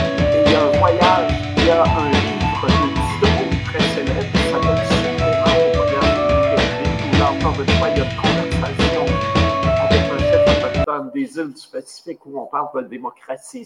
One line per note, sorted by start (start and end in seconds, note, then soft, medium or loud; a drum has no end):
0.00 0.15 E2 medium
0.00 0.17 E4 medium
0.00 0.17 C#5 medium
0.04 0.18 C#4 medium
0.04 muted upright bass stroke medium
0.04 ride medium
0.17 0.29 D2 loud
0.17 0.43 D3 medium
0.17 0.46 D5 medium
0.17 kick loud
0.17 ride medium
0.32 muted upright bass stroke medium
0.32 ride medium
0.44 0.56 A2 medium
0.44 0.58 D3 medium
0.44 0.59 A3 medium
0.44 0.59 D4 medium
0.44 0.57 F#4 medium
0.44 0.75 D5 medium
0.44 kick medium
0.44 snare loud
0.44 ride medium
0.59 0.73 D4 medium
0.59 0.73 F#4 medium
0.59 muted upright bass stroke medium
0.59 ride medium
0.74 0.84 F#2 loud
0.74 1.26 A2 medium
0.74 1.02 F#5 medium
0.74 kick loud
0.74 ride medium
0.87 muted upright bass stroke medium
0.87 ride medium
1.01 1.12 A2 loud
1.01 1.15 D3 medium
1.01 1.15 A3 medium
1.01 1.15 D4 medium
1.01 1.14 F#4 medium
1.01 1.30 E5 medium
1.01 snare loud
1.01 ride medium
1.15 1.29 D4 medium
1.15 1.28 F#4 medium
1.15 muted upright bass stroke medium
1.15 ride medium
1.29 1.40 D2 medium
1.29 1.55 D3 medium
1.29 1.58 F#5 medium
1.29 kick loud
1.29 ride medium
1.43 1.54 F#2 medium
1.43 ride medium
1.56 1.68 D2 medium
1.56 1.70 D3 medium
1.56 1.70 A3 medium
1.56 1.71 D4 medium
1.56 1.69 F#4 medium
1.56 1.86 B5 loud
1.56 kick medium
1.56 snare loud
1.56 ride medium
1.70 1.85 D4 medium
1.70 1.84 F#4 medium
1.70 muted upright bass stroke medium
1.70 ride medium
1.85 1.96 D2 loud
1.85 2.38 A2 loud
1.85 2.14 A5 loud
1.85 kick loud
1.85 ride medium
1.99 muted upright bass stroke medium
1.99 ride medium
2.12 2.24 F#2 medium
2.12 2.39 D3 medium
2.12 2.39 A3 medium
2.12 2.39 D4 medium
2.12 2.40 F#4 medium
2.12 2.42 F#5 medium
2.12 snare loud
2.12 ride medium
2.26 muted upright bass stroke medium
2.26 ride medium
2.40 2.51 A1 loud
2.40 2.93 A2 medium
2.40 2.55 A5 loud
2.40 kick loud
2.40 ride medium
2.54 2.69 B5 medium
2.54 muted upright bass stroke medium
2.54 ride medium
2.66 2.79 E2 medium
2.66 2.81 E3 medium
2.66 2.81 A3 medium
2.66 2.81 C#4 medium
2.66 2.79 E4 loud
2.66 2.82 C#6 loud
2.66 kick medium
2.66 snare loud
2.66 ride medium
2.80 2.96 C#4 soft
2.80 2.95 E4 medium
2.80 2.97 B5 loud
2.80 muted upright bass stroke medium
2.80 ride medium
2.95 3.06 C#2 loud
2.95 3.48 E2 medium
2.95 3.10 A5 loud
2.95 kick loud
2.95 ride medium
3.09 3.24 B5 loud
3.09 muted upright bass stroke medium
3.09 ride medium
3.23 3.34 E2 loud
3.23 3.36 E3 medium
3.23 3.37 A3 medium
3.23 3.37 C#4 medium
3.23 3.36 E4 loud
3.23 3.52 A5 medium
3.23 snare loud
3.23 ride medium
3.37 3.51 C#4 medium
3.37 3.51 E4 medium
3.37 muted upright bass stroke medium
3.37 ride medium
3.51 3.62 A1 loud
3.51 4.04 A2 medium
3.51 kick loud
3.51 ride medium
3.64 3.76 C#2 medium
3.64 ride medium
3.78 3.90 A1 medium
3.78 3.92 E3 medium
3.78 3.92 A3 medium
3.78 3.92 C#4 medium
3.78 3.91 E4 medium
3.78 snare loud
3.78 ride medium
3.92 4.07 C#4 soft
3.92 4.06 E4 medium
3.92 muted upright bass stroke medium
3.92 ride medium
4.06 4.18 A1 loud
4.06 4.59 E2 medium
4.06 kick loud
4.06 ride medium
4.21 muted upright bass stroke medium
4.21 ride medium
4.33 4.45 C#2 loud
4.33 4.47 E3 medium
4.33 4.48 A3 medium
4.33 4.48 C#4 medium
4.33 4.47 E4 loud
4.33 4.51 B4 medium
4.33 snare loud
4.33 ride medium
4.48 4.62 C#4 medium
4.48 4.62 E4 medium
4.48 4.64 C#5 medium
4.48 muted upright bass stroke medium
4.48 ride medium
4.62 4.73 E1 loud
4.62 5.15 E2 medium
4.62 4.78 E5 medium
4.62 kick loud
4.62 ride medium
4.76 4.92 C#5 medium
4.76 muted upright bass stroke medium
4.76 snare soft
4.76 ride medium
4.89 5.01 B1 medium
4.89 5.03 E3 medium
4.89 5.04 G#3 medium
4.89 5.04 B3 medium
4.89 5.02 E4 loud
4.89 5.05 B4 medium
4.89 kick medium
4.89 snare loud
4.89 ride medium
5.03 5.18 B3 soft
5.03 5.17 E4 medium
5.03 5.19 F#5 medium
5.03 muted upright bass stroke medium
5.03 ride medium
5.18 5.29 G#1 medium
5.18 5.71 B2 medium
5.18 5.70 E5 medium
5.18 kick loud
5.18 ride medium
5.31 muted upright bass stroke medium
5.31 ride medium
5.45 5.57 B1 loud
5.45 5.59 E3 medium
5.45 5.60 G#3 medium
5.45 5.60 B3 medium
5.45 5.58 E4 loud
5.45 snare loud
5.45 ride medium
5.59 5.74 B3 medium
5.59 5.73 E4 medium
5.59 muted upright bass stroke medium
5.59 ride medium
5.73 5.84 D2 medium
5.73 6.00 D3 medium
5.73 5.88 D5 medium
5.73 kick loud
5.73 ride medium
5.87 5.98 F#2 medium
5.87 6.01 C#5 medium
5.87 snare soft
5.87 ride medium
6.01 6.12 D2 medium
6.01 6.15 D3 medium
6.01 6.15 A3 medium
6.01 6.15 D4 loud
6.01 6.13 F#4 loud
6.01 6.15 E5 loud
6.01 kick medium
6.01 snare loud
6.01 ride medium
6.15 6.29 D4 medium
6.15 6.28 F#4 medium
6.15 6.29 D5 loud
6.15 muted upright bass stroke medium
6.15 ride medium
6.29 6.40 D2 medium
6.29 6.56 C#3 medium
6.29 6.44 D5 medium
6.29 kick loud
6.29 ride medium
6.43 6.58 E5 medium
6.43 muted upright bass stroke medium
6.43 ride medium
6.57 6.68 B1 loud
6.57 6.84 B2 medium
6.57 6.71 F#5 loud
6.57 snare loud
6.57 ride medium
6.70 8.80 A5 medium
6.70 muted upright bass stroke medium
6.70 ride medium
6.84 6.96 A1 loud
6.84 7.38 A2 medium
6.84 kick loud
6.84 ride medium
6.99 muted upright bass stroke medium
6.99 snare soft
6.99 ride medium
7.12 7.24 E2 medium
7.12 7.26 E3 medium
7.12 7.26 A3 medium
7.12 7.26 C#4 medium
7.12 7.24 E4 loud
7.12 kick medium
7.12 snare loud
7.12 ride medium
7.26 7.41 C#4 medium
7.26 7.40 E4 medium
7.26 muted upright bass stroke medium
7.26 ride medium
7.40 7.51 C#2 loud
7.40 7.93 E2 loud
7.40 kick loud
7.40 ride medium
7.54 muted upright bass stroke medium
7.54 ride medium
7.67 7.79 E2 loud
7.67 7.94 E3 medium
7.67 7.95 A3 medium
7.67 7.95 C#4 loud
7.67 7.95 E4 medium
7.67 snare loud
7.67 ride loud
7.82 muted upright bass stroke medium
7.82 ride medium
7.96 8.07 A1 loud
7.96 8.49 A2 medium
7.96 kick loud
7.96 ride medium
8.10 8.21 C#2 loud
8.10 ride medium
8.23 8.35 A1 medium
8.23 8.37 E3 medium
8.23 8.37 A3 medium
8.23 8.38 C#4 medium
8.23 8.37 E4 loud
8.23 snare loud
8.23 ride medium
8.38 8.52 C#4 soft
8.38 8.51 E4 medium
8.38 muted upright bass stroke medium
8.38 ride medium
8.51 8.62 A1 loud
8.51 9.05 E2 loud
8.51 kick loud
8.51 ride medium
8.66 muted upright bass stroke medium
8.66 ride medium
8.79 8.90 C#2 loud
8.79 8.93 E3 medium
8.79 8.93 A3 medium
8.79 8.93 C#4 medium
8.79 8.92 E4 loud
8.79 9.09 B4 medium
8.79 snare loud
8.79 ride medium
8.93 9.08 C#4 medium
8.93 9.07 E4 medium
8.93 muted upright bass stroke medium
8.93 ride medium
9.07 9.18 A1 medium
9.07 9.60 A2 medium
9.07 9.36 C#5 medium
9.07 kick loud
9.07 ride medium
9.21 muted upright bass stroke medium
9.21 snare soft
9.21 ride medium
9.35 9.46 E2 medium
9.35 9.49 E3 medium
9.35 9.49 A3 medium
9.35 9.49 C#4 loud
9.35 9.48 E4 medium
9.35 9.65 C#5 medium
9.35 kick medium
9.35 snare loud
9.35 ride medium
9.49 9.64 C#4 soft
9.49 9.63 E4 medium
9.49 muted upright bass stroke medium
9.49 ride medium
9.63 9.74 C#2 medium
9.63 10.16 E2 medium
9.63 9.90 E5 loud
9.63 kick loud
9.63 ride medium
9.76 muted upright bass stroke medium
9.76 ride medium
9.90 10.01 E2 loud
9.90 10.04 E3 medium
9.90 10.05 A3 medium
9.90 10.04 C#4 medium
9.90 10.03 E4 medium
9.90 10.18 C#5 medium
9.90 snare loud
9.90 ride medium
10.04 10.19 C#4 medium
10.04 10.18 E4 medium
10.04 muted upright bass stroke medium
10.04 ride medium
10.18 10.30 D2 medium
10.18 10.45 D3 medium
10.18 10.46 D5 loud
10.18 kick loud
10.18 ride medium
10.32 10.43 F#2 medium
10.32 ride medium
10.46 10.57 D2 medium
10.46 10.60 D3 medium
10.46 10.60 A3 medium
10.46 10.60 D4 medium
10.46 10.59 F#4 medium
10.46 10.73 F#5 loud
10.46 kick medium
10.46 snare loud
10.46 ride medium
10.60 10.74 D4 soft
10.60 10.74 F#4 medium
10.60 muted upright bass stroke medium
10.60 ride medium
10.74 10.84 D2 loud
10.74 10.84 C#3 medium
10.74 10.84 E5 loud
10.74 kick loud
10.74 ride medium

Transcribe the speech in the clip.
Et il y a un voyage, il y a un livre de Diderot très célèbre qui s'appelle Supplément au voyage de Bougainville, où là encore une fois, il y a une conversation avec un chef autochtone des îles du Pacifique où on parle de démocratie.